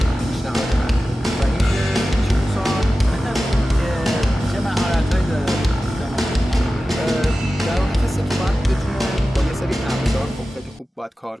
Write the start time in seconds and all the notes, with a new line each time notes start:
0.01 E1, kick
0.19 E1, open hi-hat
0.37 E1
0.54 E1, snare, open hi-hat
0.72 E1, kick
0.89 E1, kick, open hi-hat
1.07 E1
1.24 E1, snare, open hi-hat
1.42 E1, kick
1.60 G1, kick, crash
1.78 G1
1.95 G1, snare, open hi-hat
2.13 G1, kick
2.30 G1, kick, open hi-hat
2.48 G1
2.65 G1, snare, open hi-hat
2.83 G1, kick
3.00 C2, kick, open hi-hat
3.18 C2
3.35 C2, snare, open hi-hat
3.53 C2, kick
3.70 C2, kick, open hi-hat
3.88 C2
4.05 A1, snare, open hi-hat
4.23 G1, kick
4.40 G1, open hi-hat
4.58 G1
4.76 G1, snare, open hi-hat
4.94 G1, kick
5.11 G1, kick, open hi-hat
5.29 G1
5.46 G1, snare, open hi-hat
5.65 E1, kick
5.82 E1, open hi-hat
5.99 E1
6.17 E1, snare, open hi-hat
6.35 E1, kick
6.53 E1, kick, snare
6.70 E1
6.88 E1, snare
7.06 E1, snare
7.24 G1, kick, crash
7.42 G1
7.59 G1, snare, open hi-hat
7.77 G1, kick
7.95 G1, kick, open hi-hat
8.12 G1
8.30 G1, snare, open hi-hat
8.47 G1, kick
8.65 C2, kick, open hi-hat
8.83 C2
9.00 C2, snare, open hi-hat
9.18 C2, kick
9.35 C2, kick, snare
9.54 C2
9.71 C2, snare
9.88 C2, snare
10.05 G1, kick, snare, open hi-hat